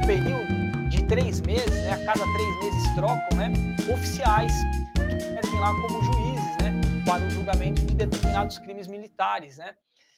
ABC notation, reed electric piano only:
X:1
M:7/8
L:1/8
Q:1/4=128
K:Fdor
V:1 name="Reed electric piano"
[F,B,EF]2 [F,B,EF]2 [F,B,EG]2 z | [F,B,EA]2 [F,B,EA]2 [F,B,EF]2 z | [F,B,EA]2 [F,B,EA]2 [F,B,EF]2 z | [F,B,EF]2 [F,B,EA]2 [F,B,EG]2 z |
[F,B,EB]2 [F,B,EA]2 [F,B,EA]2 z | [F,B,EA] z6 |]